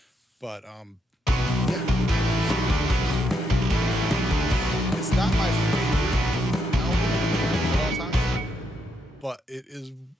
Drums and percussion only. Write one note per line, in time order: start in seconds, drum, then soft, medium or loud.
1.28 kick medium
1.28 open hi-hat medium
1.48 open hi-hat medium
1.68 snare loud
1.68 open hi-hat medium
1.89 kick medium
1.89 open hi-hat medium
1.99 snare soft
2.09 kick loud
2.09 open hi-hat medium
2.30 open hi-hat medium
2.40 snare soft
2.50 snare loud
2.50 open hi-hat medium
2.70 kick medium
2.70 open hi-hat medium
2.90 kick medium
2.90 open hi-hat medium
3.11 open hi-hat medium
3.31 snare loud
3.31 open hi-hat medium
3.50 kick medium
3.50 open hi-hat medium
3.61 snare soft
3.71 kick loud
3.71 open hi-hat medium
3.91 open hi-hat medium
4.01 snare soft
4.11 snare loud
4.11 open hi-hat medium
4.31 kick medium
4.31 open hi-hat medium
4.51 kick loud
4.51 crash medium
4.72 open hi-hat medium
4.92 snare loud
4.92 open hi-hat medium
5.12 kick medium
5.12 open hi-hat medium
5.23 snare soft
5.32 kick loud
5.32 open hi-hat medium
5.53 open hi-hat medium
5.62 snare soft
5.73 snare loud
5.73 open hi-hat medium
5.92 kick medium
5.92 open hi-hat medium
6.13 kick loud
6.13 open hi-hat medium
6.33 open hi-hat medium
6.53 snare loud
6.53 open hi-hat medium
6.73 kick medium
6.73 open hi-hat medium
6.83 snare soft
6.93 kick loud
6.93 snare medium
7.03 snare medium
7.13 snare medium
7.23 snare medium
7.33 snare medium
7.43 snare medium
7.54 snare medium
7.64 snare medium
7.74 kick medium
7.74 snare medium
8.14 kick loud
8.14 crash medium